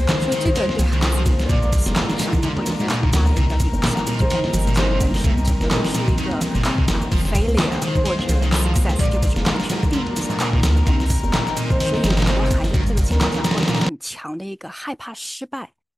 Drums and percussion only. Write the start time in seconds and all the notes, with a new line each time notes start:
0.09 snare, clap, ride, shaker
0.22 snare, shaker
0.31 ride, muted conga, shaker
0.45 kick, low conga, shaker
0.55 open hi-hat, shaker
0.68 snare, high conga
0.79 ride, low conga, shaker
0.92 ride, shaker
1.02 snare, clap, ride, shaker
1.26 kick, ride, high conga, shaker
1.39 snare, shaker
1.49 kick, ride, shaker
1.63 shaker
1.73 kick, ride, shaker
1.86 snare, high conga, shaker
1.96 snare, clap, ride, shaker
2.09 snare, shaker
2.19 snare, ride, muted conga, shaker
2.32 kick, low conga, shaker
2.43 ride, shaker
2.56 ride, high conga
2.66 snare, ride, low conga, shaker
2.79 shaker
2.89 clap, ride, shaker
3.03 kick
3.13 snare, ride, high conga, shaker
3.26 shaker
3.36 kick, ride, shaker
3.50 snare, shaker
3.60 kick, ride, shaker
3.73 high conga, shaker
3.83 snare, clap, ride, shaker
3.97 snare, shaker
4.07 ride, muted conga, shaker
4.20 kick, low conga, shaker
4.30 open hi-hat, shaker
4.44 snare, high conga
4.53 ride, low conga, shaker
4.67 ride, shaker
4.77 snare, clap, ride, shaker
5.00 kick, ride, high conga, shaker
5.14 snare, shaker
5.24 kick, ride, shaker
5.38 shaker
5.47 kick, ride, shaker
5.60 snare, high conga, shaker
5.71 snare, clap, ride, shaker
5.84 snare, shaker
5.94 snare, ride, muted conga, shaker
6.08 kick, low conga, shaker
6.18 ride, shaker
6.31 ride, high conga
6.41 snare, ride, low conga, shaker
6.55 shaker
6.65 clap, ride, shaker
6.78 kick
6.88 snare, ride, high conga, shaker
7.01 shaker
7.12 kick, ride, shaker
7.25 snare, shaker
7.35 kick, ride, shaker
7.48 high conga, shaker
7.58 snare, clap, ride, shaker
7.72 snare, shaker
7.82 ride, muted conga, shaker
7.95 kick, low conga, shaker
8.05 open hi-hat, shaker
8.18 snare, high conga
8.29 ride, low conga, shaker
8.42 ride, shaker
8.52 snare, clap, ride, shaker
8.76 kick, ride, high conga, shaker
8.89 snare, shaker
8.99 kick, ride, shaker
9.13 shaker
9.23 kick, ride, shaker
9.36 snare, high conga, shaker
9.46 snare, clap, ride, shaker
9.60 snare, shaker
9.69 snare, ride, muted conga, shaker
9.83 kick, low conga, shaker
9.93 ride, shaker
10.06 ride, high conga
10.16 snare, ride, low conga, shaker
10.30 shaker
10.40 clap, ride, shaker
10.53 kick
10.63 snare, ride, high conga, shaker
10.77 shaker
10.87 kick, ride, shaker
11.00 snare, shaker
11.10 kick, ride, shaker
11.23 high conga, shaker
11.33 snare, clap, ride, shaker
11.47 snare, shaker
11.56 ride, muted conga, shaker
11.70 kick, low conga, shaker
11.80 open hi-hat, shaker
11.94 snare, high conga
12.04 snare, ride, low conga, shaker
12.10 snare, ride
12.17 snare, ride, shaker
12.22 snare, ride
12.27 snare, clap, ride, shaker
12.51 kick, ride, high conga, shaker
12.64 snare, shaker
12.74 kick, ride, shaker
12.87 shaker
12.97 kick, ride, shaker
13.10 snare, high conga, shaker
13.21 snare, clap, ride, shaker
13.34 snare, muted conga, shaker
13.44 snare, ride, muted conga, shaker
13.51 snare, ride
13.58 snare, ride, low conga, shaker
13.63 snare, ride
13.68 snare, ride, shaker
13.74 snare, ride
13.81 snare, ride, high conga, shaker